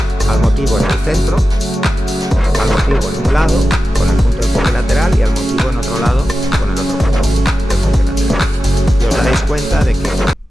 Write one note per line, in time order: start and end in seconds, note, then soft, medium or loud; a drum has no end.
0.00 10.33 C#3 medium
0.00 10.33 F#3 medium
0.00 10.33 A3 medium
0.00 3.24 F#4 medium
0.10 closed hi-hat medium
0.20 0.31 F#1 loud
0.20 cross-stick medium
0.20 open hi-hat loud
0.20 tambourine medium
0.20 shaker loud
0.33 0.78 G#1 loud
0.33 closed hi-hat medium
0.33 shaker soft
0.43 kick loud
0.43 tambourine medium
0.43 shaker medium
0.57 closed hi-hat medium
0.66 open hi-hat loud
0.66 tambourine medium
0.66 shaker medium
0.80 0.89 E1 loud
0.80 snare soft
0.80 closed hi-hat medium
0.80 shaker soft
0.90 kick loud
0.90 snare loud
0.90 clap loud
0.90 open hi-hat medium
0.90 shaker medium
1.04 closed hi-hat soft
1.14 1.59 F#1 medium
1.14 open hi-hat loud
1.14 tambourine medium
1.14 shaker medium
1.27 closed hi-hat medium
1.27 closed hi-hat soft
1.27 shaker soft
1.37 kick loud
1.37 tambourine medium
1.37 shaker medium
1.50 snare medium
1.50 closed hi-hat soft
1.60 open hi-hat loud
1.60 tambourine medium
1.60 shaker medium
1.74 closed hi-hat medium
1.74 shaker soft
1.84 kick loud
1.84 snare loud
1.84 clap loud
1.84 tambourine medium
1.84 shaker medium
1.97 closed hi-hat soft
1.97 closed hi-hat medium
2.08 open hi-hat loud
2.08 tambourine medium
2.08 shaker loud
2.21 snare medium
2.21 closed hi-hat medium
2.21 shaker soft
2.31 2.53 F#1 loud
2.31 kick loud
2.31 tambourine medium
2.31 shaker medium
2.44 open hi-hat medium
2.55 3.00 F#1 loud
2.55 cross-stick medium
2.55 snare loud
2.55 open hi-hat loud
2.55 tambourine medium
2.55 shaker loud
2.61 snare loud
2.61 tambourine medium
2.67 snare medium
2.67 closed hi-hat medium
2.67 tambourine medium
2.67 shaker soft
2.73 snare medium
2.73 tambourine medium
2.78 kick loud
2.78 snare loud
2.78 clap loud
2.78 tambourine medium
2.78 shaker medium
2.91 cross-stick medium
3.01 snare soft
3.01 open hi-hat loud
3.01 tambourine medium
3.01 shaker loud
3.14 closed hi-hat medium
3.14 shaker soft
3.25 3.47 F#1 loud
3.25 10.33 C#4 medium
3.25 kick loud
3.25 ride medium
3.25 tambourine medium
3.25 shaker medium
3.38 snare medium
3.38 closed hi-hat soft
3.48 3.70 G#1 loud
3.48 open hi-hat loud
3.48 ride medium
3.48 tambourine medium
3.48 shaker medium
3.61 closed hi-hat soft
3.61 closed hi-hat medium
3.61 shaker soft
3.71 kick loud
3.71 snare loud
3.71 clap loud
3.71 ride medium
3.71 tambourine medium
3.71 shaker medium
3.85 closed hi-hat medium
3.95 4.06 F#1 loud
3.95 cross-stick medium
3.95 open hi-hat loud
3.95 ride medium
3.95 tambourine medium
3.95 shaker loud
4.08 4.53 G#1 loud
4.08 closed hi-hat medium
4.08 shaker soft
4.18 kick loud
4.18 ride medium
4.18 tambourine medium
4.18 shaker soft
4.32 closed hi-hat medium
4.42 open hi-hat loud
4.42 ride medium
4.42 tambourine medium
4.42 shaker loud
4.55 4.64 E1 medium
4.55 snare soft
4.55 closed hi-hat medium
4.55 shaker soft
4.66 kick loud
4.66 snare loud
4.66 clap loud
4.66 open hi-hat medium
4.66 ride medium
4.66 shaker medium
4.78 closed hi-hat soft
4.89 5.34 F#1 loud
4.89 open hi-hat loud
4.89 ride medium
4.89 tambourine medium
4.89 shaker medium
5.02 closed hi-hat medium
5.02 closed hi-hat soft
5.02 shaker soft
5.12 kick loud
5.12 ride medium
5.12 tambourine medium
5.12 shaker medium
5.25 snare medium
5.25 closed hi-hat soft
5.36 open hi-hat loud
5.36 ride medium
5.36 tambourine medium
5.36 shaker medium
5.49 closed hi-hat medium
5.49 shaker soft
5.59 kick loud
5.59 snare loud
5.59 clap loud
5.59 ride medium
5.59 tambourine medium
5.59 shaker medium
5.72 closed hi-hat soft
5.72 closed hi-hat medium
5.83 open hi-hat loud
5.83 ride medium
5.83 tambourine medium
5.83 shaker loud
5.95 snare medium
5.95 closed hi-hat medium
5.95 shaker soft
6.05 6.28 A1 loud
6.05 kick loud
6.05 ride medium
6.05 tambourine medium
6.05 shaker soft
6.19 open hi-hat medium
6.29 cross-stick medium
6.29 snare medium
6.29 open hi-hat loud
6.29 ride medium
6.29 tambourine medium
6.29 shaker loud
6.42 snare medium
6.42 closed hi-hat medium
6.42 shaker soft
6.53 kick loud
6.53 snare loud
6.53 clap loud
6.53 ride medium
6.53 tambourine medium
6.53 shaker medium
6.76 snare soft
6.76 open hi-hat loud
6.76 ride medium
6.76 tambourine medium
6.76 shaker medium
6.89 closed hi-hat medium
6.89 shaker soft
7.00 7.22 F#1 loud
7.00 kick loud
7.00 ride medium
7.00 tambourine medium
7.00 shaker soft
7.12 snare medium
7.12 closed hi-hat soft
7.23 7.45 G#1 loud
7.23 open hi-hat loud
7.23 ride medium
7.23 tambourine medium
7.23 shaker medium
7.36 closed hi-hat medium
7.36 closed hi-hat soft
7.36 shaker soft
7.47 kick loud
7.47 snare loud
7.47 clap loud
7.47 ride medium
7.47 tambourine medium
7.47 shaker soft
7.60 closed hi-hat medium
7.70 7.81 F#1 loud
7.70 cross-stick medium
7.70 open hi-hat loud
7.70 ride medium
7.70 tambourine medium
7.70 shaker medium
7.83 8.28 G#1 loud
7.83 closed hi-hat medium
7.83 shaker soft
7.93 kick loud
7.93 ride medium
7.93 tambourine medium
7.93 shaker medium
8.07 closed hi-hat medium
8.17 open hi-hat loud
8.17 ride medium
8.17 shaker medium
8.30 8.39 E1 loud
8.30 closed hi-hat medium
8.30 shaker soft
8.40 kick loud
8.40 snare loud
8.40 clap loud
8.40 open hi-hat medium
8.40 ride medium
8.40 shaker medium
8.53 closed hi-hat soft
8.64 9.09 F#1 loud
8.64 open hi-hat loud
8.64 ride medium
8.64 tambourine medium
8.64 shaker medium
8.77 closed hi-hat soft
8.77 closed hi-hat medium
8.77 shaker soft
8.87 kick loud
8.87 ride medium
8.87 tambourine medium
8.87 shaker medium
8.99 snare medium
8.99 closed hi-hat soft
8.99 shaker soft
9.11 9.45 A1 loud
9.11 open hi-hat loud
9.11 ride medium
9.11 tambourine medium
9.11 shaker loud
9.24 closed hi-hat medium
9.24 shaker soft
9.34 kick loud
9.34 snare loud
9.34 clap loud
9.34 ride medium
9.34 tambourine medium
9.34 shaker medium
9.47 closed hi-hat medium
9.47 closed hi-hat soft
9.47 shaker soft
9.58 open hi-hat loud
9.58 ride medium
9.58 tambourine medium
9.58 shaker medium
9.71 10.03 E1 loud
9.71 snare medium
9.71 closed hi-hat medium
9.71 shaker soft
9.81 kick loud
9.81 ride medium
9.81 tambourine medium
9.81 shaker soft
9.94 open hi-hat medium
9.94 shaker soft
10.05 10.33 F#1 loud
10.05 cross-stick medium
10.05 snare medium
10.05 open hi-hat loud
10.05 ride medium
10.05 tambourine medium
10.05 shaker medium
10.17 snare medium
10.17 closed hi-hat medium
10.17 shaker soft
10.27 kick loud
10.27 snare loud
10.27 snare medium
10.27 clap loud
10.27 ride medium
10.27 tambourine medium
10.27 shaker medium